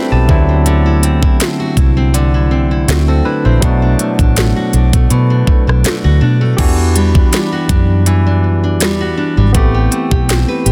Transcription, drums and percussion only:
0.29 kick loud
0.66 closed hi-hat medium
1.03 closed hi-hat medium
1.23 kick loud
1.40 snare loud
1.40 closed hi-hat medium
1.77 kick loud
1.77 closed hi-hat medium
2.14 closed hi-hat medium
2.88 snare loud
2.88 closed hi-hat medium
3.62 kick loud
3.62 closed hi-hat medium
3.99 closed hi-hat medium
4.19 kick loud
4.19 closed hi-hat soft
4.36 snare loud
4.36 closed hi-hat medium
4.73 closed hi-hat soft
4.93 kick loud
4.93 closed hi-hat medium
5.10 closed hi-hat medium
5.47 kick medium
5.69 cross-stick medium
5.84 snare loud
5.84 closed hi-hat medium
6.58 kick loud
6.58 closed hi-hat medium
6.58 crash loud
6.96 closed hi-hat medium
7.15 kick loud
7.33 snare loud
7.33 closed hi-hat medium
7.69 kick medium
7.69 closed hi-hat medium
8.06 closed hi-hat medium
8.80 snare loud
8.80 closed hi-hat medium
9.54 kick loud
9.54 closed hi-hat medium
9.92 closed hi-hat medium
10.11 kick loud
10.29 snare loud
10.29 closed hi-hat medium
10.66 closed hi-hat medium

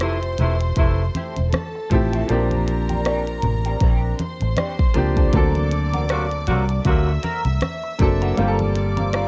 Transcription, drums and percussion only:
0.00 cross-stick medium
0.00 closed hi-hat medium
0.00 muted conga soft
0.23 closed hi-hat soft
0.38 closed hi-hat medium
0.38 high conga medium
0.38 low conga medium
0.61 closed hi-hat medium
0.76 kick medium
0.76 cross-stick soft
0.76 closed hi-hat medium
0.76 muted conga soft
1.15 closed hi-hat medium
1.15 muted conga soft
1.15 high conga medium
1.36 closed hi-hat soft
1.36 high conga soft
1.53 cross-stick loud
1.53 closed hi-hat medium
1.53 muted conga soft
1.53 high conga medium
1.91 kick medium
1.91 closed hi-hat medium
1.91 muted conga soft
1.91 low conga medium
2.13 closed hi-hat medium
2.29 closed hi-hat medium
2.51 closed hi-hat soft
2.51 high conga medium
2.68 closed hi-hat medium
2.89 closed hi-hat soft
2.89 high conga medium
3.05 cross-stick medium
3.05 closed hi-hat medium
3.05 muted conga soft
3.27 closed hi-hat soft
3.42 closed hi-hat medium
3.42 muted conga soft
3.42 high conga medium
3.42 low conga medium
3.65 closed hi-hat medium
3.81 kick medium
3.81 cross-stick soft
3.81 closed hi-hat medium
3.81 muted conga soft
4.19 closed hi-hat medium
4.19 muted conga soft
4.19 high conga medium
4.40 closed hi-hat soft
4.40 high conga soft
4.57 cross-stick loud
4.57 closed hi-hat medium
4.57 muted conga soft
4.57 high conga medium
4.79 kick loud
4.94 closed hi-hat medium
4.94 low conga medium
5.17 kick medium
5.17 closed hi-hat medium
5.33 kick loud
5.33 closed hi-hat medium
5.55 closed hi-hat soft
5.55 high conga medium
5.71 closed hi-hat medium
5.71 muted conga soft
5.93 closed hi-hat soft
5.93 high conga medium
6.09 cross-stick loud
6.09 closed hi-hat medium
6.09 muted conga soft
6.31 closed hi-hat soft
6.47 closed hi-hat medium
6.47 muted conga soft
6.47 high conga medium
6.47 low conga medium
6.69 closed hi-hat soft
6.85 kick medium
6.85 cross-stick soft
6.85 closed hi-hat medium
6.85 muted conga soft
7.23 closed hi-hat medium
7.23 high conga medium
7.45 closed hi-hat soft
7.45 high conga soft
7.61 cross-stick loud
7.61 closed hi-hat medium
7.61 muted conga soft
7.61 high conga medium
7.99 kick medium
7.99 closed hi-hat medium
7.99 muted conga soft
7.99 low conga medium
8.22 closed hi-hat soft
8.37 closed hi-hat medium
8.59 closed hi-hat soft
8.59 high conga medium
8.75 closed hi-hat medium
8.75 muted conga soft
8.97 closed hi-hat soft
8.97 high conga medium
9.13 cross-stick loud
9.13 closed hi-hat medium
9.13 muted conga soft

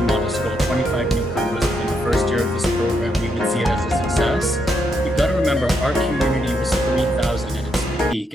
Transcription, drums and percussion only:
0.09 kick loud
0.09 closed hi-hat medium
0.35 closed hi-hat medium
0.59 kick loud
0.59 snare medium
0.59 clap medium
0.59 closed hi-hat medium
0.85 closed hi-hat medium
0.85 floor tom medium
1.11 kick loud
1.11 closed hi-hat medium
1.37 closed hi-hat medium
1.62 kick loud
1.62 snare medium
1.62 clap medium
1.62 closed hi-hat medium
1.88 closed hi-hat medium
1.88 floor tom medium
2.13 kick loud
2.13 closed hi-hat medium
2.38 closed hi-hat medium
2.64 kick loud
2.64 snare loud
2.64 clap medium
2.64 closed hi-hat medium
2.90 closed hi-hat medium
2.90 floor tom medium
3.15 kick loud
3.15 snare soft
3.53 high tom medium
3.65 kick medium
3.65 mid tom medium
3.78 mid tom medium
3.91 floor tom medium
4.04 floor tom medium
4.16 kick loud
4.16 closed hi-hat medium
4.41 closed hi-hat medium
4.67 kick loud
4.67 snare medium
4.67 clap medium
4.67 closed hi-hat medium
4.92 closed hi-hat medium
4.92 floor tom medium
5.18 kick loud
5.18 closed hi-hat medium
5.45 closed hi-hat medium
5.69 kick loud
5.69 snare loud
5.69 clap medium
5.69 closed hi-hat medium
5.95 closed hi-hat medium
5.95 floor tom medium
6.21 kick loud
6.21 closed hi-hat medium
6.47 closed hi-hat medium
6.72 kick loud
6.72 snare loud
6.72 clap medium
6.72 closed hi-hat medium
6.98 closed hi-hat medium
6.98 floor tom medium
7.23 kick loud
7.23 closed hi-hat medium
7.49 closed hi-hat medium
7.74 kick loud
7.74 snare loud
7.74 clap medium
7.74 closed hi-hat medium
7.99 closed hi-hat medium
7.99 floor tom medium

